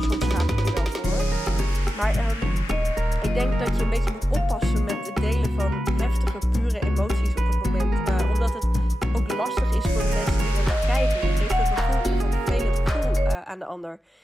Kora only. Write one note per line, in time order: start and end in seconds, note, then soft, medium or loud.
0.00 0.36 G#4 medium
0.00 0.21 B4 medium
0.22 0.49 B4 medium
0.49 0.83 B4 medium
0.77 1.31 A#4 medium
1.19 2.56 G#4 medium
1.32 2.59 A#4 medium
1.59 2.41 C#5 medium
2.42 2.69 C#5 medium
2.69 3.79 C#5 medium
2.97 3.52 A#4 medium
3.40 4.76 G#4 medium
3.52 4.79 A#4 medium
3.80 4.62 C#5 medium
4.62 4.89 C#5 medium
4.90 5.99 C#5 medium
5.17 5.66 B4 medium
5.60 5.78 A#4 medium
5.72 6.95 B4 medium
6.00 6.82 C#5 medium
6.82 7.09 C#5 medium
7.09 8.24 C#5 medium
7.37 7.98 B4 medium
7.80 9.16 G#4 medium
7.92 8.26 A#4 medium
8.20 9.29 B4 medium
9.02 10.17 C#5 medium
9.30 10.18 B4 medium
9.57 10.64 D#5 medium
10.00 11.36 G#4 medium
10.12 11.40 A#4 medium
10.40 11.22 C#5 medium
11.22 11.49 C#5 medium
11.50 12.60 C#5 medium
11.77 12.32 A#4 medium
12.20 13.35 G#4 medium
12.33 13.35 A#4 medium
12.60 13.35 C#5 medium